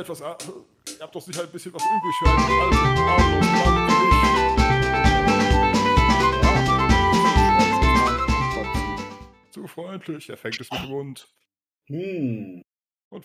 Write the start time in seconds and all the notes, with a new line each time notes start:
0.40 closed hi-hat
0.86 closed hi-hat
1.33 closed hi-hat
1.79 A5, closed hi-hat
2.02 B5
2.25 C2 C3 E4 A4 C6, kick, shekere
2.37 G4, snare, shekere
2.49 G4 B4 C6, shekere
2.61 C5, shekere
2.72 D3 A4 D6, kick, snare, shekere
2.84 C3 G4, shekere
2.95 E2 E3 C6, shekere
3.07 A4, shekere
3.18 F2 F3 G4 A4 C6, kick, snare, shekere
3.40 F3 A4 A5, snare, shekere
3.53 G4, snare
3.65 F3 F4 D6, kick, shekere
3.76 A4
3.88 C4 A4 C6, snare, shekere
4.00 C5
4.11 C2 C3 D4 A4, kick, shekere
4.23 E4 G4, snare, shekere
4.34 G4 B4 A5, shekere
4.48 shekere
4.57 C4 A4 G5, kick, snare, shekere
4.69 C3 G4, shekere
4.80 C2 G3 E4, shekere
4.94 A4, shekere
5.04 G1 G2 D4 G4, kick, snare, shekere
5.26 G2 A4 B4, snare, shekere
5.39 G4, snare
5.50 G2 B3 A5, kick, shekere
5.63 A4
5.73 G3 D4 B5, muted clean electric guitar stroke, snare, shekere
5.86 B4
5.96 C2 C3 E4 A4, kick, shekere
6.09 G4, snare, shekere
6.20 G4 B4 C6, shekere
6.32 C5, shekere
6.42 C4 A4 C6, kick, snare, shekere
6.55 C3 G4, snare, shekere
6.65 C2 G3 E4 D6, shekere
6.78 A4 C6, shekere
6.89 F2 F3 G4 A4 B5, kick, snare, shekere
7.12 F3 G4, snare, shekere
7.24 G4 A4, snare
7.36 G2 A5, muted nylon-string guitar stroke, kick, shekere
7.48 F4 A4
7.59 C4 A4, snare, shekere
7.73 C5
7.82 C2 C3 E4 A4 C6, kick, shekere
7.95 G4, snare, shekere
8.06 G4 B4 E6, shekere
8.17 C5 E6, shekere
8.28 A4 C6, muted nylon-string guitar stroke, kick, snare, shekere
8.40 C3 G4, snare, shekere
8.51 C2 G3 E4, shekere
8.63 A4 B5, shekere
8.74 G1 G2 D4 G4, kick, snare, shekere
8.97 G2 A4 B4, snare, shekere
9.10 G4, snare, shekere
9.20 G2 B3, kick, snare, shekere
9.33 A4, shekere
9.43 D4 A4, muted nylon-string guitar stroke, mid tom, shekere
9.55 B4, floor tom, shekere